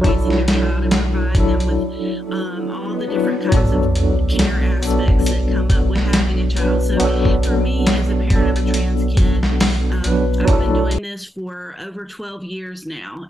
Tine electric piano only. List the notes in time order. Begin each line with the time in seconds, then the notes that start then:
0.01 F#3 D4
0.06 E4 A4
1.32 F#3 D4
1.37 E4 A4
3.08 F#3 D4 E4
3.12 B4
3.49 F#3 B3
3.54 D4 A4
4.79 F#3 B3
4.85 D4 A4
6.56 F#3 B3 D4 B4
6.97 F#3 B3
7.02 D4 A4
8.28 F#3 B3
8.33 D4 A4
10.04 F#3 B3 D4
10.08 B4
10.45 F#3 D4
10.50 E4 A4